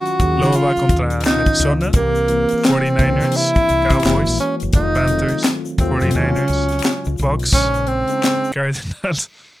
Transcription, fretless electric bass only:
0.20 0.40 D#2 medium
0.42 0.53 D#3 medium
0.77 muted fretless electric bass stroke soft
0.90 1.25 D#2 medium
1.25 1.47 C#2 loud
1.47 1.58 B1 medium
1.60 1.90 C#2 medium
1.95 2.45 C2 medium
2.53 muted fretless electric bass stroke soft
3.00 3.19 C2 medium
3.22 3.52 C3 medium
3.70 3.89 C2 medium
3.91 4.02 C3 medium
4.05 4.24 F#1 medium
4.27 4.38 A#1 medium
4.63 4.73 F#1 medium
4.74 5.24 F1 loud
5.32 muted fretless electric bass stroke soft
5.79 5.98 D#2 medium
6.02 6.12 F2 medium
6.15 6.33 D#2 medium
6.37 muted fretless electric bass stroke soft
6.49 6.79 C#2 medium
7.07 7.17 C#2 medium
7.19 7.49 B1 medium
7.53 8.03 A#1 medium

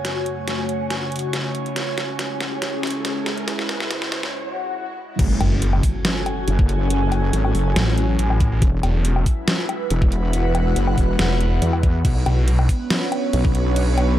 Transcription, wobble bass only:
5.19 5.39 F#1 loud
6.48 7.32 F#1 loud
7.33 7.53 G#1 loud
7.55 7.75 F#1 loud
8.62 8.82 E1 loud
9.90 10.75 E1 loud
10.76 10.96 F#1 loud
10.98 11.17 E1 loud
11.62 12.03 E2 loud
12.05 12.25 B1 loud
13.33 14.17 B1 loud

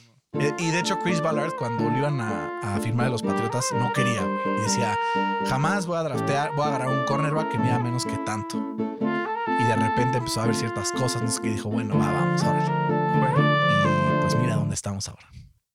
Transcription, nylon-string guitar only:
0.33 0.49 D3 medium
0.33 0.49 A3 medium
0.33 0.50 D4 medium
0.33 0.50 F4 medium
0.33 0.50 A4 medium
0.81 0.97 A3 soft
0.81 0.98 D4 soft
0.81 0.99 F4 soft
0.81 0.99 A4 soft
1.08 1.22 A3 soft
1.08 1.22 D4 soft
1.08 1.22 F4 soft
1.08 1.22 A4 medium
1.31 1.46 A3 soft
1.31 1.47 D4 soft
1.31 1.47 F4 medium
1.31 1.47 A4 soft
1.77 1.94 D3 medium
1.77 1.94 A3 medium
1.77 1.94 D4 medium
1.77 1.94 F4 medium
1.77 1.94 A4 soft
2.28 2.43 A3 soft
2.28 2.43 D4 soft
2.28 2.44 F4 soft
2.28 2.44 A4 medium
2.74 2.90 A3 soft
2.74 2.91 D4 soft
2.74 2.91 F4 medium
2.74 2.91 A4 soft
2.99 3.13 A3 medium
2.99 3.14 D4 soft
2.99 3.14 F4 medium
2.99 3.14 A4 medium
3.23 3.38 G3 medium
3.23 3.38 D4 medium
3.23 3.39 G4 medium
3.23 3.39 A#4 medium
3.71 3.87 G3 soft
3.71 3.87 D4 medium
3.71 3.87 G4 medium
3.71 3.88 A#4 medium
3.96 4.10 G3 medium
3.96 4.11 D4 medium
3.96 4.11 G4 medium
3.96 4.11 A#4 medium
4.18 4.34 G3 soft
4.18 4.35 D4 soft
4.18 4.35 G4 soft
4.18 4.35 A#4 medium
4.45 4.58 G3 soft
4.45 4.59 D4 medium
4.45 4.59 G4 medium
4.45 4.59 A#4 medium
4.66 4.82 G3 medium
4.66 4.83 D4 soft
4.66 4.83 G4 medium
4.66 4.83 A#4 medium
5.15 5.31 G3 soft
5.15 5.31 D4 soft
5.15 5.31 G4 soft
5.15 5.31 A#4 medium
5.40 5.55 G3 medium
5.40 5.55 D4 medium
5.40 5.55 G4 medium
5.40 5.55 A#4 medium
5.62 5.79 G3 soft
5.62 5.79 D4 medium
5.62 5.80 G4 medium
5.62 5.80 A#4 soft
6.13 6.30 A2 medium
6.13 6.29 E3 medium
6.13 6.29 A3 medium
6.13 6.30 C#4 medium
6.13 6.30 E4 medium
6.13 6.30 A4 medium
6.63 6.78 A3 soft
6.63 6.78 C#4 soft
6.63 6.79 E4 soft
6.63 6.79 A4 soft
6.88 7.02 A3 soft
6.88 7.03 C#4 soft
6.88 7.03 E4 soft
6.88 7.03 A4 medium
7.10 7.26 A3 soft
7.10 7.26 C#4 soft
7.10 7.26 E4 soft
7.10 7.26 A4 soft
7.35 7.49 A3 soft
7.35 7.49 C#4 soft
7.35 7.50 E4 soft
7.35 7.50 A4 soft
7.57 7.73 A2 medium
7.57 7.73 E3 soft
7.57 7.74 A3 soft
7.57 7.74 C#4 medium
7.57 7.73 E4 medium
7.57 7.74 A4 medium
8.05 8.21 A3 soft
8.05 8.21 C#4 soft
8.05 8.21 E4 medium
8.05 8.21 A4 soft
8.53 8.69 A3 medium
8.53 8.69 C#4 medium
8.53 8.69 E4 soft
8.53 8.69 A4 soft
8.78 8.92 A3 medium
8.78 8.92 C#4 medium
8.78 8.92 E4 medium
8.78 8.93 A4 medium
9.00 9.16 D3 medium
9.00 9.16 A3 medium
9.00 9.16 C4 medium
9.00 9.16 F4 medium
9.00 9.16 A4 medium
9.47 9.63 A3 soft
9.47 9.63 C4 soft
9.47 9.63 F4 medium
9.47 9.63 A4 medium
9.74 9.88 A3 soft
9.74 9.88 C4 soft
9.74 9.88 F4 medium
9.74 9.88 A4 medium
9.96 10.12 A3 soft
9.96 10.12 C4 soft
9.96 10.12 F4 medium
9.96 10.12 A4 soft
10.43 10.59 D3 medium
10.43 10.60 A3 medium
10.43 10.60 C4 medium
10.43 10.60 F4 medium
10.43 10.61 A4 medium
10.93 11.09 A3 soft
10.93 11.09 C4 soft
10.93 11.09 F4 soft
10.93 11.09 A4 soft
11.20 11.34 A3 medium
11.20 11.34 C4 medium
11.20 11.34 F4 medium
11.20 11.35 A4 medium
11.43 11.59 A3 soft
11.43 11.59 C4 soft
11.43 11.59 F4 soft
11.43 11.60 A4 soft
11.71 11.84 A3 soft
11.71 11.84 C4 soft
11.71 11.85 F4 soft
11.71 11.85 A4 medium
11.93 12.09 D3 medium
11.93 12.09 A3 medium
11.93 12.09 D4 medium
11.93 12.09 F4 medium
11.93 12.09 A4 medium
12.41 12.57 A3 medium
12.41 12.58 D4 medium
12.41 12.58 F4 medium
12.41 12.58 A4 medium
12.88 13.04 A3 soft
12.88 13.05 D4 soft
12.88 13.05 F4 medium
12.88 13.05 A4 medium
13.15 13.29 A3 medium
13.15 13.28 D4 medium
13.15 13.29 F4 medium
13.15 13.30 A4 medium
13.36 13.52 D3 medium
13.36 13.52 A3 medium
13.36 13.53 D4 medium
13.36 13.53 F4 medium
13.36 13.53 A4 medium
13.83 13.99 A3 medium
13.83 13.99 D4 medium
13.83 13.99 F4 medium
13.83 13.99 A4 medium
14.08 14.22 A3 medium
14.08 14.22 D4 medium
14.08 14.23 F4 medium
14.08 14.23 A4 medium
14.30 14.46 A3 medium
14.30 14.46 D4 soft
14.30 14.46 F4 medium
14.30 14.47 A4 medium

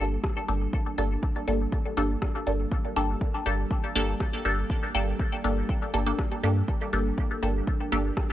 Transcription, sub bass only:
0.00 0.17 G1 loud
0.49 0.67 G1 medium
0.98 1.17 G1 loud
1.48 1.66 G1 medium
1.97 2.16 G1 loud
2.47 2.65 G1 medium
2.96 3.15 G1 loud
3.46 3.65 G1 medium
3.96 4.14 G1 loud
4.45 4.64 G1 medium
4.95 5.13 G1 loud
5.44 5.63 G1 medium
5.94 6.12 G1 loud
6.43 6.62 G2 medium
6.93 7.12 G1 loud
7.43 7.61 G1 medium
7.92 8.11 G1 medium

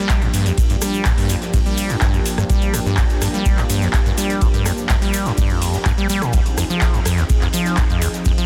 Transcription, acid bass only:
0.00 0.24 G3 medium
0.22 0.28 G2 medium
0.34 0.47 G2 medium
0.46 0.52 F2 medium
0.70 0.76 G2 medium
0.82 1.07 G3 medium
1.06 1.12 G2 medium
1.18 1.31 G2 medium
1.30 1.36 F2 medium
1.54 1.60 G2 medium
1.66 1.92 G3 medium
1.90 1.96 G2 medium
2.02 2.15 G2 medium
2.14 2.20 F2 medium
2.38 2.44 G2 medium
2.50 2.75 G3 medium
2.74 2.80 G2 medium
2.86 2.99 G2 medium
2.98 3.04 F2 medium
3.22 3.28 G2 medium
3.34 3.60 G3 medium
3.58 3.64 G2 medium
3.70 3.84 G2 medium
3.82 3.88 F2 medium
4.06 4.12 G2 medium
4.18 4.43 G3 medium
4.42 4.48 G2 medium
4.54 4.67 G2 medium
4.66 4.72 F2 medium
4.90 4.96 G2 medium
5.02 5.27 G3 medium
5.26 5.32 G2 medium
5.38 5.51 G2 medium
5.50 5.75 F2 medium
5.74 5.78 G2 medium
5.86 5.92 G2 loud
5.98 6.08 G3 loud
6.10 6.23 G3 loud
6.22 6.35 A#2 medium
6.34 6.40 D#2 medium
6.58 6.64 F2 medium
6.70 6.95 F3 medium
6.94 7.00 F2 medium
7.06 7.19 F2 medium
7.18 7.24 D#2 medium
7.42 7.48 F2 medium
7.54 7.79 F3 medium
7.78 7.84 F2 medium
7.90 8.03 F2 medium
8.02 8.08 D#2 medium
8.26 8.32 F2 medium
8.38 8.46 F3 medium

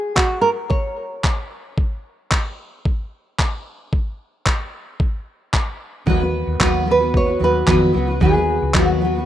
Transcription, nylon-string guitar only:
0.00 0.15 G#4 medium
0.16 0.41 F#4 medium
0.41 0.49 A#4 loud
0.70 1.46 C#5 medium
6.91 7.16 B4 medium
7.17 7.43 C#5 medium
7.44 8.25 B4 medium
8.22 8.77 G#4 medium
8.78 9.25 F#4 medium

